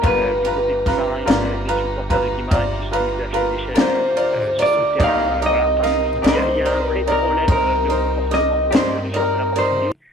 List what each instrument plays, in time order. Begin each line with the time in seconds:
0.02 upright bass G1, clean electric guitar G3 B3 F4 A#4, tonewheel organ D4 F4 G4 A#5, upright piano F4 B4 A#5, kick, ride
0.07 clean electric guitar B4
0.45 upright piano F4 B4 A#5, ride
0.86 upright piano F4 B4 A#5, kick, snare, ride
1.26 upright bass G1, clean electric guitar G3 B3 F4 A#4, upright piano F4 D5 A#5, ride
1.30 snare
1.67 upright piano F4 B4 A#5, ride
2.10 upright piano F4 B4 A#5, kick, ride
2.51 upright bass G1, upright piano F4 D5 A#5, kick, ride
2.92 upright piano F4 B4 A#5, ride
3.33 upright piano F4 A#4 B4, ride
3.75 upright bass D2, clean electric guitar G3 B3 F4 A#4, upright piano F4 A#4 D5, snare, ride
3.81 clean electric guitar C5
4.16 upright piano F4 A#4 D5, ride
4.58 upright piano F4 A#4 D5, ride
4.62 clean electric guitar D5
4.98 upright bass C2, clean electric guitar C3 A#3 D#4 G4, tonewheel organ C4 D#4 G4 A#4, upright piano D#4 A#4 D5, kick, ride
5.04 clean electric guitar F5
5.41 upright piano D#4 A#4 D6, ride
5.46 clean electric guitar D#5
5.83 upright piano D#4 A#4 F5, snare, ride
6.22 upright bass C2, clean electric guitar C3 A#3 D#4 G4, upright piano D#4 A#4 D5, ride
6.26 clean electric guitar C5, snare
6.64 upright piano D#4 A#4 D5, ride
6.89 clean electric guitar A#4
7.07 upright piano D#4 A#4 D5, ride
7.12 clean electric guitar A#4
7.48 upright bass C2, upright piano D#4 A#4 C5, clean electric guitar A#4, kick, ride
7.89 upright piano D#4 A#4 C5, ride
8.31 upright piano D#4 A#4 D6, clean electric guitar D#5, snare, ride
8.71 upright bass G2, clean electric guitar C3 A#3 D#4 G4, upright piano D#4 A#4 D5, snare, ride
8.76 clean electric guitar C5
9.13 upright piano D#4 A#4 D5, clean electric guitar A#4, ride
9.56 upright piano D#4 A#4 D5, clean electric guitar C5, ride